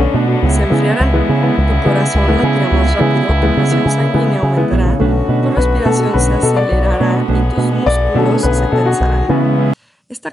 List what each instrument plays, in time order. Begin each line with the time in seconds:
Already playing: french horn section D3 A3 B3 D4
0.00 grand piano D3 A3 C#4, muted clean electric guitar stroke
0.14 picked electric bass B2, clean electric guitar A3 D4 F#4 C#5
0.28 grand piano B2, clean electric guitar A3 D4 F#4 C#5
0.42 picked electric bass C#2, grand piano C#3, french horn section G#3 E4, clean electric guitar B3 E4 G#4 C#5
0.57 grand piano G#3 B3, muted clean electric guitar stroke
0.70 picked electric bass C#3, grand piano E3 G#3 B3, clean electric guitar B3 E4 G#4 C#5
0.85 clean electric guitar B3 E4 G#4 C#5
1.00 picked electric bass C#2
1.13 grand piano E3 G#3 B3, muted clean electric guitar stroke
1.28 grand piano C#3, picked electric bass C#3, clean electric guitar B3 E4 G#4 C#5
1.42 grand piano E3 G#3 B3, clean electric guitar B3 E4 G#4 C#5
1.57 picked electric bass C#2, grand piano G#3 B3
1.71 grand piano C#3, muted clean electric guitar stroke
1.85 picked electric bass C#3, grand piano E3 G#3 B3
2.00 muted clean electric guitar stroke
2.15 picked electric bass C#2, muted clean electric guitar stroke
2.28 grand piano E3 G#3 B3, muted clean electric guitar stroke
2.43 picked electric bass C#3, clean electric guitar B3 E4 G#4 C#5
2.57 grand piano C#3, clean electric guitar B3 E4 G#4 C#5
2.71 picked electric bass C#2, grand piano C#3, clean electric guitar B3 E4 G#4 C#5
2.86 grand piano G#3 B3, muted clean electric guitar stroke
2.99 picked electric bass C#3, grand piano E3 G#3 B3, clean electric guitar B3 E4 G#4 C#5
3.14 clean electric guitar B3 E4 G#4 C#5
3.29 picked electric bass C#2, muted clean electric guitar stroke
3.42 grand piano E3 G#3 B3, muted clean electric guitar stroke
3.57 grand piano C#3, picked electric bass C#3, clean electric guitar B3 E4 G#4 C#5
3.71 grand piano E3 G#3 B3, clean electric guitar B3 E4 G#4 C#5
3.85 picked electric bass C#3, grand piano G#3 B3
4.00 grand piano C#3, muted clean electric guitar stroke
4.14 picked electric bass C#3, grand piano E3 G#3 B3
4.29 muted clean electric guitar stroke
4.43 picked electric bass C#3, muted clean electric guitar stroke
4.56 grand piano E3 G#3 B3, muted clean electric guitar stroke
4.72 picked electric bass A#1, clean electric guitar B3 E4 G#4 C#5
4.85 grand piano C#3, clean electric guitar B3 E4 G#4 C#5
4.99 picked electric bass B1, grand piano D3 A3 C#4, french horn section D3 A3 B3 F#4, clean electric guitar A3 D4 F#4 B4
5.14 muted clean electric guitar stroke
5.29 picked electric bass B2, clean electric guitar A3 D4 F#4 B4
5.43 clean electric guitar A3 D4 F#4 B4
5.57 picked electric bass B1, grand piano B4
5.71 muted clean electric guitar stroke
5.85 picked electric bass B2, clean electric guitar A3 D4 F#4 B4, grand piano A4
5.99 clean electric guitar A3 D4 F#4 B4, grand piano A4
6.13 picked electric bass B1, grand piano D3 A3 C#4 B4, muted clean electric guitar stroke
6.28 muted clean electric guitar stroke
6.42 picked electric bass B2, grand piano A4
6.57 grand piano D5, muted clean electric guitar stroke
6.72 picked electric bass B1, muted clean electric guitar stroke
6.85 muted clean electric guitar stroke
7.00 picked electric bass B2, clean electric guitar A3 D4 F#4 B4
7.14 clean electric guitar A3 D4 F#4 B4
7.28 picked electric bass B1, clean electric guitar A3 D4 F#4 B4, french horn section G#4
7.43 muted clean electric guitar stroke
7.57 picked electric bass B2, clean electric guitar A3 D4 F#4 B4
7.72 clean electric guitar A3 D4 F#4 B4
7.86 picked electric bass B1, grand piano D5, muted clean electric guitar stroke
8.01 muted clean electric guitar stroke
8.14 picked electric bass B2, grand piano D3 A3 C#4 A4, clean electric guitar A3 D4 F#4 B4
8.29 clean electric guitar A3 D4 F#4 B4, grand piano A4
8.43 picked electric bass B1, grand piano B4, muted clean electric guitar stroke
8.58 muted clean electric guitar stroke
8.72 picked electric bass B2, grand piano A4
8.86 grand piano F#4, muted clean electric guitar stroke
9.01 picked electric bass B1, muted clean electric guitar stroke
9.15 muted clean electric guitar stroke
9.28 french horn section C#3 G#3 B3 E4, picked electric bass C#3, grand piano E3 G#3 B3, clean electric guitar G#3 C#4 E4 B4
9.44 clean electric guitar G#3 C#4 E4 B4
9.58 clean electric guitar G#3 C#4 E4 B4